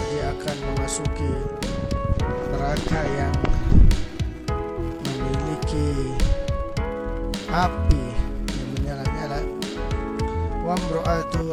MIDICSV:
0, 0, Header, 1, 6, 480
1, 0, Start_track
1, 0, Tempo, 571429
1, 1845, Time_signature, 4, 2, 24, 8
1, 9591, End_track
2, 0, Start_track
2, 0, Title_t, "Analog synth lead"
2, 0, Program_c, 0, 81
2, 0, Note_on_c, 0, 69, 88
2, 163, Note_on_c, 0, 66, 84
2, 176, Note_off_c, 0, 69, 0
2, 403, Note_on_c, 0, 68, 97
2, 415, Note_off_c, 0, 66, 0
2, 883, Note_on_c, 0, 69, 102
2, 896, Note_off_c, 0, 68, 0
2, 1123, Note_on_c, 0, 68, 98
2, 1136, Note_off_c, 0, 69, 0
2, 1364, Note_on_c, 0, 73, 107
2, 1376, Note_off_c, 0, 68, 0
2, 1599, Note_off_c, 0, 73, 0
2, 1604, Note_on_c, 0, 73, 102
2, 1828, Note_off_c, 0, 73, 0
2, 1843, Note_on_c, 0, 71, 94
2, 2530, Note_off_c, 0, 71, 0
2, 3765, Note_on_c, 0, 68, 92
2, 4004, Note_on_c, 0, 64, 82
2, 4017, Note_off_c, 0, 68, 0
2, 4240, Note_off_c, 0, 64, 0
2, 4245, Note_on_c, 0, 68, 97
2, 4590, Note_off_c, 0, 68, 0
2, 4590, Note_on_c, 0, 66, 97
2, 4726, Note_on_c, 0, 69, 106
2, 4738, Note_off_c, 0, 66, 0
2, 4966, Note_on_c, 0, 68, 96
2, 4979, Note_off_c, 0, 69, 0
2, 5205, Note_on_c, 0, 73, 109
2, 5218, Note_off_c, 0, 68, 0
2, 5441, Note_off_c, 0, 73, 0
2, 5446, Note_on_c, 0, 73, 101
2, 5668, Note_off_c, 0, 73, 0
2, 5688, Note_on_c, 0, 71, 100
2, 6372, Note_off_c, 0, 71, 0
2, 7606, Note_on_c, 0, 69, 91
2, 7846, Note_on_c, 0, 66, 87
2, 7859, Note_off_c, 0, 69, 0
2, 8087, Note_on_c, 0, 68, 93
2, 8100, Note_off_c, 0, 66, 0
2, 8560, Note_off_c, 0, 68, 0
2, 8565, Note_on_c, 0, 69, 102
2, 8788, Note_off_c, 0, 69, 0
2, 8805, Note_on_c, 0, 68, 98
2, 9045, Note_on_c, 0, 73, 109
2, 9057, Note_off_c, 0, 68, 0
2, 9280, Note_off_c, 0, 73, 0
2, 9285, Note_on_c, 0, 73, 108
2, 9525, Note_on_c, 0, 71, 101
2, 9537, Note_off_c, 0, 73, 0
2, 9591, Note_off_c, 0, 71, 0
2, 9591, End_track
3, 0, Start_track
3, 0, Title_t, "Grand piano"
3, 0, Program_c, 1, 0
3, 0, Note_on_c, 1, 57, 71
3, 0, Note_on_c, 1, 61, 64
3, 0, Note_on_c, 1, 64, 66
3, 0, Note_on_c, 1, 69, 80
3, 249, Note_off_c, 1, 57, 0
3, 249, Note_off_c, 1, 61, 0
3, 249, Note_off_c, 1, 64, 0
3, 249, Note_off_c, 1, 69, 0
3, 524, Note_on_c, 1, 57, 70
3, 524, Note_on_c, 1, 61, 63
3, 524, Note_on_c, 1, 64, 65
3, 524, Note_on_c, 1, 69, 77
3, 589, Note_off_c, 1, 57, 0
3, 589, Note_off_c, 1, 61, 0
3, 589, Note_off_c, 1, 64, 0
3, 589, Note_off_c, 1, 69, 0
3, 644, Note_on_c, 1, 57, 70
3, 644, Note_on_c, 1, 61, 67
3, 644, Note_on_c, 1, 64, 66
3, 644, Note_on_c, 1, 69, 79
3, 1163, Note_off_c, 1, 57, 0
3, 1163, Note_off_c, 1, 61, 0
3, 1163, Note_off_c, 1, 64, 0
3, 1163, Note_off_c, 1, 69, 0
3, 1844, Note_on_c, 1, 54, 71
3, 1844, Note_on_c, 1, 59, 67
3, 1844, Note_on_c, 1, 63, 65
3, 1844, Note_on_c, 1, 66, 80
3, 2169, Note_off_c, 1, 54, 0
3, 2169, Note_off_c, 1, 59, 0
3, 2169, Note_off_c, 1, 63, 0
3, 2169, Note_off_c, 1, 66, 0
3, 2444, Note_on_c, 1, 54, 86
3, 2444, Note_on_c, 1, 59, 77
3, 2444, Note_on_c, 1, 66, 95
3, 2445, Note_on_c, 1, 63, 78
3, 2509, Note_off_c, 1, 54, 0
3, 2509, Note_off_c, 1, 59, 0
3, 2509, Note_off_c, 1, 63, 0
3, 2509, Note_off_c, 1, 66, 0
3, 2563, Note_on_c, 1, 54, 85
3, 2564, Note_on_c, 1, 59, 79
3, 2564, Note_on_c, 1, 63, 78
3, 2564, Note_on_c, 1, 66, 94
3, 3083, Note_off_c, 1, 54, 0
3, 3083, Note_off_c, 1, 59, 0
3, 3083, Note_off_c, 1, 63, 0
3, 3083, Note_off_c, 1, 66, 0
3, 3765, Note_on_c, 1, 56, 72
3, 3765, Note_on_c, 1, 59, 66
3, 3765, Note_on_c, 1, 64, 67
3, 3765, Note_on_c, 1, 68, 78
3, 4089, Note_off_c, 1, 56, 0
3, 4089, Note_off_c, 1, 59, 0
3, 4089, Note_off_c, 1, 64, 0
3, 4089, Note_off_c, 1, 68, 0
3, 4365, Note_on_c, 1, 56, 70
3, 4365, Note_on_c, 1, 59, 66
3, 4365, Note_on_c, 1, 64, 66
3, 4365, Note_on_c, 1, 68, 79
3, 4429, Note_off_c, 1, 56, 0
3, 4429, Note_off_c, 1, 59, 0
3, 4430, Note_off_c, 1, 64, 0
3, 4430, Note_off_c, 1, 68, 0
3, 4485, Note_on_c, 1, 56, 71
3, 4485, Note_on_c, 1, 59, 66
3, 4485, Note_on_c, 1, 64, 67
3, 4485, Note_on_c, 1, 68, 77
3, 5004, Note_off_c, 1, 56, 0
3, 5004, Note_off_c, 1, 59, 0
3, 5004, Note_off_c, 1, 64, 0
3, 5004, Note_off_c, 1, 68, 0
3, 5685, Note_on_c, 1, 56, 72
3, 5685, Note_on_c, 1, 61, 65
3, 5685, Note_on_c, 1, 64, 68
3, 5685, Note_on_c, 1, 68, 80
3, 6009, Note_off_c, 1, 56, 0
3, 6009, Note_off_c, 1, 61, 0
3, 6009, Note_off_c, 1, 64, 0
3, 6009, Note_off_c, 1, 68, 0
3, 6284, Note_on_c, 1, 61, 78
3, 6284, Note_on_c, 1, 64, 77
3, 6284, Note_on_c, 1, 68, 97
3, 6285, Note_on_c, 1, 56, 84
3, 6349, Note_off_c, 1, 56, 0
3, 6349, Note_off_c, 1, 61, 0
3, 6349, Note_off_c, 1, 64, 0
3, 6349, Note_off_c, 1, 68, 0
3, 6404, Note_on_c, 1, 56, 82
3, 6404, Note_on_c, 1, 61, 77
3, 6404, Note_on_c, 1, 64, 77
3, 6404, Note_on_c, 1, 71, 93
3, 6923, Note_off_c, 1, 56, 0
3, 6923, Note_off_c, 1, 61, 0
3, 6923, Note_off_c, 1, 64, 0
3, 6923, Note_off_c, 1, 71, 0
3, 7603, Note_on_c, 1, 57, 72
3, 7603, Note_on_c, 1, 61, 67
3, 7603, Note_on_c, 1, 64, 65
3, 7603, Note_on_c, 1, 69, 79
3, 7928, Note_off_c, 1, 57, 0
3, 7928, Note_off_c, 1, 61, 0
3, 7928, Note_off_c, 1, 64, 0
3, 7928, Note_off_c, 1, 69, 0
3, 8203, Note_on_c, 1, 57, 71
3, 8203, Note_on_c, 1, 61, 66
3, 8203, Note_on_c, 1, 64, 68
3, 8203, Note_on_c, 1, 71, 76
3, 8269, Note_off_c, 1, 57, 0
3, 8269, Note_off_c, 1, 61, 0
3, 8269, Note_off_c, 1, 64, 0
3, 8269, Note_off_c, 1, 71, 0
3, 8323, Note_on_c, 1, 61, 65
3, 8323, Note_on_c, 1, 69, 77
3, 8324, Note_on_c, 1, 57, 70
3, 8324, Note_on_c, 1, 64, 65
3, 8843, Note_off_c, 1, 57, 0
3, 8843, Note_off_c, 1, 61, 0
3, 8843, Note_off_c, 1, 64, 0
3, 8843, Note_off_c, 1, 69, 0
3, 9523, Note_on_c, 1, 59, 67
3, 9523, Note_on_c, 1, 66, 77
3, 9524, Note_on_c, 1, 54, 72
3, 9524, Note_on_c, 1, 63, 67
3, 9591, Note_off_c, 1, 54, 0
3, 9591, Note_off_c, 1, 59, 0
3, 9591, Note_off_c, 1, 63, 0
3, 9591, Note_off_c, 1, 66, 0
3, 9591, End_track
4, 0, Start_track
4, 0, Title_t, "String machine"
4, 0, Program_c, 2, 50
4, 0, Note_on_c, 2, 57, 76
4, 0, Note_on_c, 2, 61, 73
4, 0, Note_on_c, 2, 64, 86
4, 1825, Note_off_c, 2, 57, 0
4, 1825, Note_off_c, 2, 61, 0
4, 1825, Note_off_c, 2, 64, 0
4, 1844, Note_on_c, 2, 63, 70
4, 1845, Note_on_c, 2, 52, 76
4, 1845, Note_on_c, 2, 59, 72
4, 1845, Note_on_c, 2, 66, 84
4, 3745, Note_off_c, 2, 52, 0
4, 3745, Note_off_c, 2, 59, 0
4, 3745, Note_off_c, 2, 63, 0
4, 3745, Note_off_c, 2, 66, 0
4, 3764, Note_on_c, 2, 52, 77
4, 3764, Note_on_c, 2, 64, 71
4, 3764, Note_on_c, 2, 68, 70
4, 3764, Note_on_c, 2, 71, 85
4, 5665, Note_off_c, 2, 52, 0
4, 5665, Note_off_c, 2, 68, 0
4, 5665, Note_off_c, 2, 71, 0
4, 5684, Note_on_c, 2, 56, 76
4, 5684, Note_on_c, 2, 61, 72
4, 7571, Note_off_c, 2, 64, 0
4, 7585, Note_off_c, 2, 56, 0
4, 7605, Note_on_c, 2, 57, 78
4, 7605, Note_on_c, 2, 64, 87
4, 9491, Note_off_c, 2, 61, 0
4, 9505, Note_off_c, 2, 57, 0
4, 9505, Note_off_c, 2, 64, 0
4, 9525, Note_on_c, 2, 52, 79
4, 9525, Note_on_c, 2, 59, 69
4, 9525, Note_on_c, 2, 63, 68
4, 9525, Note_on_c, 2, 66, 85
4, 9591, Note_off_c, 2, 52, 0
4, 9591, Note_off_c, 2, 59, 0
4, 9591, Note_off_c, 2, 63, 0
4, 9591, Note_off_c, 2, 66, 0
4, 9591, End_track
5, 0, Start_track
5, 0, Title_t, "Analog synth bass"
5, 0, Program_c, 3, 38
5, 164, Note_on_c, 3, 28, 102
5, 267, Note_off_c, 3, 28, 0
5, 525, Note_on_c, 3, 28, 98
5, 627, Note_off_c, 3, 28, 0
5, 644, Note_on_c, 3, 28, 95
5, 747, Note_off_c, 3, 28, 0
5, 884, Note_on_c, 3, 28, 110
5, 987, Note_off_c, 3, 28, 0
5, 1004, Note_on_c, 3, 40, 94
5, 1107, Note_off_c, 3, 40, 0
5, 1124, Note_on_c, 3, 28, 100
5, 1227, Note_off_c, 3, 28, 0
5, 1364, Note_on_c, 3, 28, 94
5, 1467, Note_off_c, 3, 28, 0
5, 1605, Note_on_c, 3, 30, 89
5, 1707, Note_off_c, 3, 30, 0
5, 1845, Note_on_c, 3, 28, 101
5, 1947, Note_off_c, 3, 28, 0
5, 2084, Note_on_c, 3, 28, 102
5, 2187, Note_off_c, 3, 28, 0
5, 2204, Note_on_c, 3, 28, 99
5, 2307, Note_off_c, 3, 28, 0
5, 2444, Note_on_c, 3, 28, 99
5, 2547, Note_off_c, 3, 28, 0
5, 2684, Note_on_c, 3, 40, 92
5, 2787, Note_off_c, 3, 40, 0
5, 2805, Note_on_c, 3, 28, 106
5, 2907, Note_off_c, 3, 28, 0
5, 3044, Note_on_c, 3, 28, 101
5, 3147, Note_off_c, 3, 28, 0
5, 3164, Note_on_c, 3, 28, 91
5, 3267, Note_off_c, 3, 28, 0
5, 3284, Note_on_c, 3, 30, 89
5, 3387, Note_off_c, 3, 30, 0
5, 3525, Note_on_c, 3, 32, 88
5, 3627, Note_off_c, 3, 32, 0
5, 3765, Note_on_c, 3, 28, 98
5, 3867, Note_off_c, 3, 28, 0
5, 4004, Note_on_c, 3, 28, 95
5, 4107, Note_off_c, 3, 28, 0
5, 4364, Note_on_c, 3, 28, 97
5, 4467, Note_off_c, 3, 28, 0
5, 4484, Note_on_c, 3, 28, 94
5, 4587, Note_off_c, 3, 28, 0
5, 4724, Note_on_c, 3, 28, 98
5, 4827, Note_off_c, 3, 28, 0
5, 4845, Note_on_c, 3, 40, 103
5, 4947, Note_off_c, 3, 40, 0
5, 4965, Note_on_c, 3, 28, 100
5, 5067, Note_off_c, 3, 28, 0
5, 5205, Note_on_c, 3, 28, 111
5, 5307, Note_off_c, 3, 28, 0
5, 5445, Note_on_c, 3, 30, 83
5, 5547, Note_off_c, 3, 30, 0
5, 5685, Note_on_c, 3, 28, 99
5, 5787, Note_off_c, 3, 28, 0
5, 5925, Note_on_c, 3, 28, 88
5, 6027, Note_off_c, 3, 28, 0
5, 6045, Note_on_c, 3, 28, 93
5, 6147, Note_off_c, 3, 28, 0
5, 6284, Note_on_c, 3, 28, 93
5, 6387, Note_off_c, 3, 28, 0
5, 6525, Note_on_c, 3, 40, 92
5, 6627, Note_off_c, 3, 40, 0
5, 6645, Note_on_c, 3, 28, 101
5, 6747, Note_off_c, 3, 28, 0
5, 6885, Note_on_c, 3, 28, 101
5, 6987, Note_off_c, 3, 28, 0
5, 7005, Note_on_c, 3, 28, 104
5, 7107, Note_off_c, 3, 28, 0
5, 7125, Note_on_c, 3, 30, 93
5, 7227, Note_off_c, 3, 30, 0
5, 7365, Note_on_c, 3, 32, 81
5, 7467, Note_off_c, 3, 32, 0
5, 7605, Note_on_c, 3, 28, 105
5, 7707, Note_off_c, 3, 28, 0
5, 7845, Note_on_c, 3, 28, 102
5, 7947, Note_off_c, 3, 28, 0
5, 8205, Note_on_c, 3, 28, 98
5, 8307, Note_off_c, 3, 28, 0
5, 8324, Note_on_c, 3, 28, 102
5, 8427, Note_off_c, 3, 28, 0
5, 8565, Note_on_c, 3, 28, 107
5, 8667, Note_off_c, 3, 28, 0
5, 8684, Note_on_c, 3, 40, 97
5, 8787, Note_off_c, 3, 40, 0
5, 8804, Note_on_c, 3, 28, 103
5, 8907, Note_off_c, 3, 28, 0
5, 9044, Note_on_c, 3, 28, 95
5, 9147, Note_off_c, 3, 28, 0
5, 9284, Note_on_c, 3, 30, 90
5, 9387, Note_off_c, 3, 30, 0
5, 9524, Note_on_c, 3, 28, 107
5, 9591, Note_off_c, 3, 28, 0
5, 9591, End_track
6, 0, Start_track
6, 0, Title_t, "Drums"
6, 403, Note_on_c, 9, 38, 112
6, 487, Note_off_c, 9, 38, 0
6, 644, Note_on_c, 9, 36, 84
6, 728, Note_off_c, 9, 36, 0
6, 884, Note_on_c, 9, 36, 96
6, 968, Note_off_c, 9, 36, 0
6, 1366, Note_on_c, 9, 38, 114
6, 1450, Note_off_c, 9, 38, 0
6, 1604, Note_on_c, 9, 36, 100
6, 1688, Note_off_c, 9, 36, 0
6, 1845, Note_on_c, 9, 36, 102
6, 1929, Note_off_c, 9, 36, 0
6, 2324, Note_on_c, 9, 38, 109
6, 2408, Note_off_c, 9, 38, 0
6, 2804, Note_on_c, 9, 36, 94
6, 2888, Note_off_c, 9, 36, 0
6, 3286, Note_on_c, 9, 38, 115
6, 3370, Note_off_c, 9, 38, 0
6, 3525, Note_on_c, 9, 36, 97
6, 3609, Note_off_c, 9, 36, 0
6, 3765, Note_on_c, 9, 36, 103
6, 3849, Note_off_c, 9, 36, 0
6, 4244, Note_on_c, 9, 38, 108
6, 4328, Note_off_c, 9, 38, 0
6, 4484, Note_on_c, 9, 36, 87
6, 4568, Note_off_c, 9, 36, 0
6, 4725, Note_on_c, 9, 36, 96
6, 4809, Note_off_c, 9, 36, 0
6, 5206, Note_on_c, 9, 38, 117
6, 5290, Note_off_c, 9, 38, 0
6, 5445, Note_on_c, 9, 36, 100
6, 5529, Note_off_c, 9, 36, 0
6, 5685, Note_on_c, 9, 36, 102
6, 5769, Note_off_c, 9, 36, 0
6, 6164, Note_on_c, 9, 38, 114
6, 6248, Note_off_c, 9, 38, 0
6, 6404, Note_on_c, 9, 36, 87
6, 6488, Note_off_c, 9, 36, 0
6, 6645, Note_on_c, 9, 36, 102
6, 6729, Note_off_c, 9, 36, 0
6, 7126, Note_on_c, 9, 38, 119
6, 7210, Note_off_c, 9, 38, 0
6, 7365, Note_on_c, 9, 36, 99
6, 7449, Note_off_c, 9, 36, 0
6, 7605, Note_on_c, 9, 36, 101
6, 7689, Note_off_c, 9, 36, 0
6, 8084, Note_on_c, 9, 38, 112
6, 8168, Note_off_c, 9, 38, 0
6, 8324, Note_on_c, 9, 36, 84
6, 8408, Note_off_c, 9, 36, 0
6, 8564, Note_on_c, 9, 36, 98
6, 8648, Note_off_c, 9, 36, 0
6, 9046, Note_on_c, 9, 38, 120
6, 9130, Note_off_c, 9, 38, 0
6, 9285, Note_on_c, 9, 36, 98
6, 9369, Note_off_c, 9, 36, 0
6, 9525, Note_on_c, 9, 36, 102
6, 9591, Note_off_c, 9, 36, 0
6, 9591, End_track
0, 0, End_of_file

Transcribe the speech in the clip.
dia akan memasuki neraka yang memiliki api yang menyala-nyala. Wa mra'atu